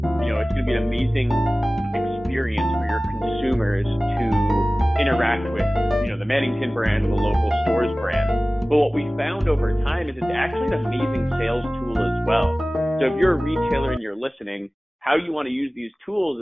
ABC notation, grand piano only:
X:1
M:4/4
L:1/8
Q:1/4=189
K:Dm
V:1 name="Grand piano"
f d e2 d2 z2 | a f g2 f2 z2 | a f a2 f2 z2 | z f g a b2 g e |
f A c e f d z2 | z4 z a g f | e A c e f2 z2 | z8 |
[F,Ff]2 [A,Aa]2 [Fff'] [Ccc']2 [Fff']- | [Fff'] [Ccc']2 [Fff']2 [B,Bb]2 [_E_e_e'] | [_E,_E_e]2 [G,Gg]2 [Ee_e'] [B,Bb]2 [Eee'] |]
V:2 name="Grand piano"
[F,CE] z3 [A,B,F]3 z | [G,^CE]3 z [A,B,F]3 z | [F,CE] z3 [A,B,F]3 z | [G,^CE]3 z [A,B,F]3 z |
[F,CE]3 z [A,B,F] z3 | [G,^CE]4 [A,B,F]4 | [F,CE] z3 [A,B,F]3 z | [G,^CE]4 [A,B,F]3 z |
z8 | z8 | z8 |]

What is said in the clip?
you know, it's going to be an amazing experience for your consumers to interact with, you know, the Mannington brand and the local stores brand. But what we found over time is it's actually an amazing sales tool as well. So if you're a retailer and you're listening, how you want to use these tools